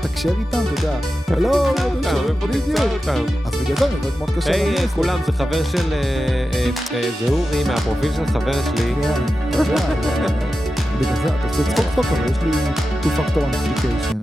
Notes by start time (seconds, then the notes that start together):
Already playing: D5 D6
0.03 D2, kick, open hi-hat
0.16 D4
0.28 B4, kick
0.53 D2 A4, open hi-hat
0.66 F#4
0.78 kick, clap
0.91 D4
1.03 D2 B4, open hi-hat
1.28 A4, kick
1.41 F#4
1.53 D2, open hi-hat
1.65 D4, clap
1.78 D2 B4, kick, clap
2.03 D2 A4, open hi-hat
2.16 F#4
2.28 kick
2.41 D4
2.53 D2 B4, kick, open hi-hat
2.78 A4, kick, clap
2.91 F#4
3.03 D2, open hi-hat
3.16 D4
3.28 B4, kick
3.53 D2 A4, open hi-hat
3.66 F#4
3.78 D2, kick, clap
3.91 D4
4.03 D2 B4, kick, open hi-hat
4.28 A4, kick
4.41 F#4
4.53 D2, open hi-hat
4.66 D4
4.78 B4, kick, clap
5.03 D2 A4, open hi-hat
5.16 F#4
5.28 kick
5.41 D4
5.53 D2 B4, open hi-hat
5.65 clap
5.78 D2 A4, kick, clap
5.91 F#4
6.03 D2, kick, open hi-hat
6.16 D4
6.28 B4, kick, reverse cymbal
6.53 D2 D5, kick, open hi-hat
6.65 B3
6.78 clap
6.90 D4
7.03 F#4, open hi-hat
7.28 D3 A3 D4 F#4 C#5 E5 F#5 E6, kick, closed hi-hat, crash
7.53 D2 A4, open hi-hat
7.65 A3 D4 F#4 C#5 F#5, closed hi-hat, high conga
7.78 D2, kick, clap, closed hi-hat
7.90 D4, closed hi-hat
8.03 D2 A3 D4 C#5 F#5, kick, open hi-hat
8.16 closed hi-hat
8.28 A4, kick, closed hi-hat, high conga
8.41 A3 D4 F#4 C#5 F#5, closed hi-hat
8.53 D2, open hi-hat
8.66 D4, closed hi-hat, cowbell
8.78 A3 D4 C#5 F#5, kick, clap, closed hi-hat
8.91 high conga
9.03 D2 A3 D4 A4 C#5 F#5, open hi-hat
9.16 F#4, closed hi-hat
9.28 A3 D4 C#5 F#5, kick, closed hi-hat
9.41 D4
9.53 D2 C#5, open hi-hat, cowbell
9.65 A3 D4 C#5 F#5, clap, closed hi-hat, high conga
9.78 D2 A4, kick, clap, closed hi-hat
9.91 F#4, closed hi-hat
10.03 D2 A3 D4 C#5 F#5, open hi-hat
10.16 D4, closed hi-hat
10.28 C#5, kick, closed hi-hat, high conga
10.41 A3 D4 C#5 F#5, closed hi-hat, cowbell
10.53 D2 A4, kick, open hi-hat
10.66 F#4, closed hi-hat
10.78 A3 D4 C#5 F#5, kick, clap, closed hi-hat
10.91 D4, high conga
11.03 D2 A3 D4 C#5 F#5, open hi-hat
11.16 closed hi-hat
11.28 A3 D4 A4 C#5 F#5, kick, closed hi-hat
11.41 F#4
11.53 D2, open hi-hat
11.66 A3 D4 C#5 F#5, closed hi-hat, high conga
11.78 D2 C#5, kick, clap, closed hi-hat
11.91 closed hi-hat
12.03 D2 A3 D4 A4 C#5 F#5, kick, open hi-hat
12.16 F#4, closed hi-hat
12.28 kick, closed hi-hat, high conga
12.41 A3 D4 C#5 F#5, closed hi-hat
12.53 D2 C#5, open hi-hat
12.66 closed hi-hat, cowbell
12.78 A3 D4 A4 C#5 F#5, kick, clap, closed hi-hat
12.91 F#4, high conga
13.03 D2 A3 D4 C#5 F#5, open hi-hat
13.16 D4, closed hi-hat
13.28 A3 D4 C#5 F#5, kick, closed hi-hat
13.41 closed hi-hat
13.53 D2 A4, open hi-hat, cowbell
13.65 A3 D4 F#4 C#5 F#5, clap, closed hi-hat, high conga
13.78 D2, kick, clap, closed hi-hat
13.91 D4, closed hi-hat
14.03 D2 A3 D4 C#5 F#5, open hi-hat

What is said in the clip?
לתקשר איתם, אתה יודע. איפה "הלו, תמצא אותם? שומעים?" איפה תמצא. אותם? אז בגלל זה אני עובד מאוד קשה. היי, הניוזלטר. כולם, זה חבר של... אה, אה, אה, זה אורי מהפרופיל שלך חבר שלי. כן, אתה יודע, זה- בגלל זה אתה עושה צחוק צחוק. אבל יש לי two-factor authentication,